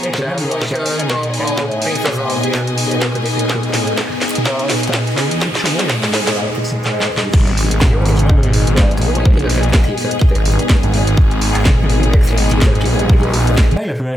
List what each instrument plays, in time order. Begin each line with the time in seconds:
Already playing: string section B3 G#4 C#5 A#5, ambient pad B3 D#4 G#4 D#5, riser
0.03 closed hi-hat
0.14 kick, snare
0.18 string section D#5
0.38 open hi-hat
0.51 string section G#5, closed hi-hat
0.62 kick, snare
0.75 closed hi-hat
0.86 open hi-hat
0.99 closed hi-hat
1.10 kick, snare
1.23 closed hi-hat
1.34 open hi-hat
1.47 closed hi-hat
1.58 kick, snare
1.71 closed hi-hat
1.82 open hi-hat
1.95 closed hi-hat
2.06 kick, snare
2.30 open hi-hat
2.43 closed hi-hat
2.54 kick, snare
2.67 closed hi-hat
2.78 open hi-hat
2.91 closed hi-hat
3.02 kick, snare
3.15 closed hi-hat
3.26 open hi-hat
3.39 closed hi-hat
3.50 kick, snare
3.63 closed hi-hat
3.74 snare, open hi-hat
3.87 closed hi-hat
3.98 kick, snare
4.22 snare, open hi-hat
4.35 closed hi-hat
4.46 kick, snare
4.59 closed hi-hat
4.70 snare, open hi-hat
4.83 closed hi-hat
4.93 kick, snare
5.07 closed hi-hat
5.18 snare, open hi-hat
5.31 closed hi-hat
5.41 kick, snare
5.55 snare, closed hi-hat
5.66 snare, open hi-hat
5.79 snare, closed hi-hat
5.89 kick, snare
6.03 snare, closed hi-hat
6.13 snare, open hi-hat
6.27 snare, closed hi-hat
6.38 swell
6.86 snare
7.01 snare
7.17 snare
7.33 detuned saw bass G#1, ambient pad B3 D#4 G#4 D#5, string section B3, kick, crash
7.47 closed hi-hat
7.57 string section G#4, open hi-hat
7.71 detuned saw bass G#1, closed hi-hat
7.81 kick, snare
7.95 detuned saw bass G#1
8.05 open hi-hat
8.19 closed hi-hat
8.29 kick
8.43 detuned saw bass G#1, closed hi-hat
8.53 open hi-hat
8.67 detuned saw bass G#1, closed hi-hat
8.77 kick, snare
8.91 closed hi-hat
9.01 detuned saw bass A#1, open hi-hat
9.15 closed hi-hat
9.25 kick
9.39 closed hi-hat
9.49 detuned saw bass A#1, open hi-hat
9.63 closed hi-hat
9.73 kick, snare
9.98 open hi-hat
10.11 closed hi-hat
10.21 kick
10.35 detuned saw bass G#1, closed hi-hat
10.45 open hi-hat
10.59 closed hi-hat
10.69 kick, snare
10.83 detuned saw bass G#1, closed hi-hat
10.94 open hi-hat
11.07 detuned saw bass G#1, closed hi-hat
11.17 detuned saw bass G#1, kick
11.31 closed hi-hat
11.41 open hi-hat
11.55 detuned saw bass G#1, closed hi-hat
11.65 kick, snare
11.79 detuned saw bass G#1
11.89 open hi-hat
12.03 closed hi-hat
12.13 kick
12.27 detuned saw bass G#1, closed hi-hat
12.38 open hi-hat
12.51 detuned saw bass G#1, closed hi-hat
12.61 kick, snare
12.75 closed hi-hat
12.85 detuned saw bass A#1, open hi-hat
12.99 closed hi-hat
13.10 kick
13.23 closed hi-hat
13.33 detuned saw bass A#1, open hi-hat
13.47 closed hi-hat
13.58 kick, snare
13.71 detuned saw bass G#1, closed hi-hat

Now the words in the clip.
értem, nem és a, a Prince az az ilyen erőködés nélkül cool. De a stáb viszont csomó olyan emberből áll, akik szintén erőködés nélkül cool, és nem ő énekelt. Jó, mondjuk mind a ketten Theater Kidek valamennyire. Az extrém Theater Kid energiáikon. Meglepően